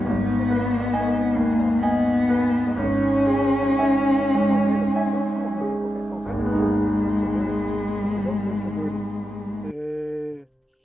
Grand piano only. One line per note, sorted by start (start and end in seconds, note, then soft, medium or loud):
0.06 2.70 G#1 soft
0.50 1.18 B4 soft
0.93 1.32 D#5 soft
0.93 1.32 G#5 soft
1.37 2.08 D#2 soft
1.83 2.23 D#5 soft
1.83 2.24 G#5 soft
2.29 2.75 B4 soft
2.77 6.23 G#1 soft
3.26 4.11 G#4 soft
3.78 4.30 E5 soft
3.78 4.30 G#5 soft
4.35 5.34 G#2 soft
4.95 5.57 E5 soft
4.95 5.58 G#5 soft
5.61 6.26 G#4 soft
6.26 9.71 G#1 soft
6.33 9.71 D#2 soft
6.39 9.71 G#3 soft
6.45 9.71 B3 soft
6.52 9.71 D#4 soft
6.59 9.71 G#4 soft